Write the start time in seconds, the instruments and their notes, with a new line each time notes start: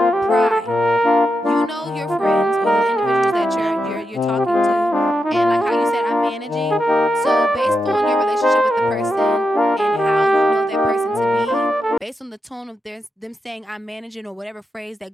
Already playing: trumpet F4
0.13 trumpet G4
0.28 accordion A3 C4 F4, trumpet A4
0.51 trumpet A4
0.67 accordion A#2, trumpet A#4
1.05 accordion A#3 D4 F4
1.45 accordion A#3 D4 F4
1.84 accordion D#3
2.09 trumpet F4
2.20 accordion G3 A#3 D#4, trumpet G4
2.63 accordion G3 A#3 D#4, trumpet A#4
2.97 trumpet G#4
3.02 accordion C3, trumpet G4
3.32 trumpet F4
3.39 accordion G3 C4 E4, trumpet E4
3.77 accordion G3 C4 E4
4.15 accordion C3
4.37 trumpet G4
4.45 trumpet F4
4.53 accordion G#3 C4 F4
4.92 accordion G#3 C4 F4, trumpet D4
5.24 trumpet D#4
5.31 accordion A#2, trumpet F4
5.61 trumpet G#4
5.70 accordion A#3 D4 F4, trumpet A#4
6.09 accordion A#3 D4 F4
6.49 accordion D#3
6.70 trumpet G#4
6.79 trumpet A#4
6.88 accordion A#3 D#4 G4
7.25 accordion A#3 D#4 G4, trumpet D5
7.57 trumpet C5
7.65 accordion G#2
7.86 trumpet G4
7.93 trumpet G#4
8.03 accordion C4 D#4 G#4
8.41 accordion C4 D#4 G#4, trumpet C5
8.71 trumpet A#4
8.80 accordion A#2
8.99 trumpet F4
9.11 trumpet G4
9.18 accordion A#3 D#4 F4
9.55 accordion A#3 D4 F4, trumpet A#4
9.78 trumpet G#4
9.93 accordion D#3
9.98 trumpet G4
10.33 accordion A#3 D#4 G4
10.72 accordion A#3 D#4 G4
10.78 trumpet G4
11.08 trumpet G#4
11.13 accordion A#2, trumpet A#4
11.47 accordion A#3 F4, trumpet C5
11.51 accordion D4, trumpet D5
11.82 trumpet A4
11.91 accordion A#3 D4 F4, trumpet A#4